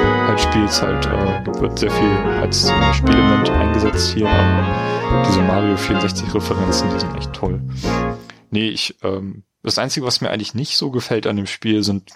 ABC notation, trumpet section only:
X:1
M:4/4
L:1/8
Q:"Swing" 1/4=154
K:Bbm
V:1 name="Trumpet section"
[Aeg_c'] [G_cea]2 [=DAcf]2 [Fc=da] [Fcda] z | z [FBda]2 [DABg] z [Adfb] [Adfb] [=Aegc']- | [=Aegc'] [Gce=a]2 [EAcf] z [Gcea]2 [Fcd_a]- | [Fcda] [Adfb]2 [Fcda] [DAcf] [DAcf] [DAcf] [A,DFB]- |
[A,DFB]6 z2 | [B,FAd] z6 z |]